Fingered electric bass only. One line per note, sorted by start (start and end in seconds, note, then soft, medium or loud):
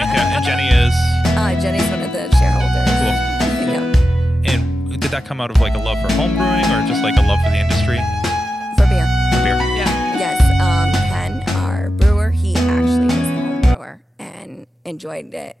0.00 0.31 A1 medium
0.71 1.92 E1 medium
2.33 3.54 B1 medium
3.94 5.15 E1 medium
5.55 6.77 A1 medium
7.17 8.38 E1 medium
8.78 9.99 B1 medium
10.40 11.61 F#1 medium
12.01 13.23 E2 medium
13.63 13.75 B1 medium